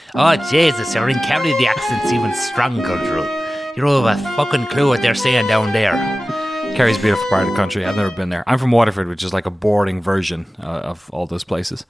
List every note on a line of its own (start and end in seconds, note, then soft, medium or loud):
0.14 0.34 C2 medium
0.14 0.34 C3 medium
0.14 0.34 D#3 medium
0.14 0.34 G3 soft
0.14 0.34 C4 soft
0.14 0.34 G4 medium
0.38 1.06 F4 medium
0.38 1.06 F5 medium
0.87 1.06 G1 soft
0.87 1.06 G2 soft
0.87 1.06 D#3 soft
0.87 1.06 G3 soft
0.87 1.06 C4 soft
0.87 1.06 G4 soft
1.08 1.30 C2 soft
1.08 1.30 C3 soft
1.08 1.30 D#3 soft
1.08 1.30 G3 soft
1.08 1.30 C4 soft
1.08 1.31 G4 medium
1.08 1.30 G4 soft
1.08 1.33 G5 medium
1.33 1.78 C5 medium
1.33 1.84 C6 medium
1.80 2.25 G#4 medium
1.80 2.32 G#5 medium
1.88 1.94 D2 soft
1.93 1.99 D#2 soft
1.99 2.05 E2 medium
2.04 2.25 F2 medium
2.04 2.25 D#3 medium
2.04 2.25 F3 medium
2.04 2.25 G#3 soft
2.04 2.25 C4 medium
2.04 2.25 F4 medium
2.29 2.51 G4 medium
2.29 2.55 G5 medium
2.54 2.65 F4 medium
2.54 2.66 F5 medium
2.76 2.97 C2 soft
2.76 2.97 C3 soft
2.76 2.97 D#3 soft
2.76 2.97 G#3 soft
2.76 2.97 C4 soft
2.76 3.70 D#4 medium
2.76 2.97 F4 soft
2.76 3.70 D#5 medium
3.00 3.21 F2 soft
3.00 3.21 D#3 soft
3.00 3.21 F3 soft
3.00 3.21 G#3 soft
3.00 3.21 C4 soft
3.00 3.21 F4 soft
3.97 4.18 G1 medium
3.97 4.18 G2 medium
3.97 4.18 D3 medium
3.97 4.18 G3 medium
3.97 4.18 B3 medium
3.97 4.18 G4 medium
4.24 4.91 F4 medium
4.24 4.92 F5 medium
4.72 4.91 D2 soft
4.72 4.91 D3 soft
4.72 4.91 G3 soft
4.72 4.91 B3 soft
4.72 4.91 G4 soft
4.93 5.14 G1 soft
4.93 5.14 G2 soft
4.93 5.14 D3 soft
4.93 5.14 G3 soft
4.93 5.14 B3 soft
4.93 5.14 G4 soft
4.93 5.06 G4 medium
4.93 5.06 G5 medium
5.19 5.63 B4 medium
5.19 5.64 B5 medium
5.67 5.77 G4 medium
5.67 5.77 G5 medium
5.90 6.11 C2 medium
5.90 6.11 C3 medium
5.90 6.11 D#3 medium
5.90 6.11 G3 medium
5.90 6.11 C4 soft
5.90 6.17 G4 medium
5.90 6.11 G4 medium
5.90 6.18 G5 medium
6.19 6.26 F4 soft
6.19 6.27 F5 soft
6.27 6.83 D#4 medium
6.27 6.84 D#5 medium
6.63 6.83 G1 soft
6.63 6.83 G2 soft
6.63 6.83 D#3 soft
6.63 6.83 G3 soft
6.63 6.83 C4 soft
6.63 6.84 G4 soft
6.87 7.08 C2 soft
6.87 7.08 C3 soft
6.87 7.08 D#3 soft
6.87 7.08 G3 soft
6.87 7.08 C4 soft
6.87 7.08 G4 soft
6.87 6.96 C5 medium
6.87 6.95 C6 medium
7.04 7.10 C5 soft
7.04 7.12 C6 medium
7.10 7.56 B4 medium
7.10 7.58 B5 medium
7.35 7.56 G1 medium
7.35 7.56 G2 medium
7.35 7.56 D3 medium
7.35 7.56 G3 soft
7.35 7.56 B3 soft
7.35 7.56 F4 medium
7.83 8.05 C2 soft
7.83 8.04 G3 soft
7.83 8.05 C4 soft
7.83 8.04 D#4 soft
7.83 8.06 D#5 medium
7.83 8.07 D#6 medium